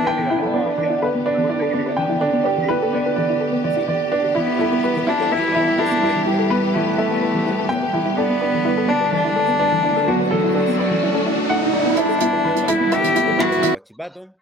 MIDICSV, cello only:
0, 0, Header, 1, 2, 480
1, 0, Start_track
1, 0, Key_signature, 1, "minor"
1, 0, Tempo, 476190
1, 550, Time_signature, 4, 2, 24, 8
1, 13858, End_track
2, 0, Start_track
2, 0, Title_t, "Cello"
2, 0, Program_c, 0, 42
2, 0, Note_on_c, 0, 62, 83
2, 313, Note_off_c, 0, 62, 0
2, 4397, Note_on_c, 0, 59, 86
2, 5129, Note_on_c, 0, 62, 80
2, 5144, Note_off_c, 0, 59, 0
2, 5360, Note_on_c, 0, 64, 92
2, 5375, Note_off_c, 0, 62, 0
2, 5833, Note_on_c, 0, 62, 93
2, 5848, Note_off_c, 0, 64, 0
2, 6312, Note_off_c, 0, 62, 0
2, 6317, Note_on_c, 0, 55, 80
2, 6792, Note_on_c, 0, 57, 70
2, 6807, Note_off_c, 0, 55, 0
2, 7991, Note_off_c, 0, 57, 0
2, 8236, Note_on_c, 0, 59, 91
2, 8958, Note_on_c, 0, 62, 88
2, 8973, Note_off_c, 0, 59, 0
2, 9194, Note_off_c, 0, 62, 0
2, 9207, Note_on_c, 0, 62, 104
2, 10158, Note_on_c, 0, 54, 80
2, 10174, Note_off_c, 0, 62, 0
2, 11595, Note_off_c, 0, 54, 0
2, 12072, Note_on_c, 0, 62, 86
2, 12791, Note_on_c, 0, 64, 79
2, 12806, Note_off_c, 0, 62, 0
2, 13045, Note_on_c, 0, 67, 96
2, 13060, Note_off_c, 0, 64, 0
2, 13510, Note_on_c, 0, 66, 94
2, 13525, Note_off_c, 0, 67, 0
2, 13858, Note_off_c, 0, 66, 0
2, 13858, End_track
0, 0, End_of_file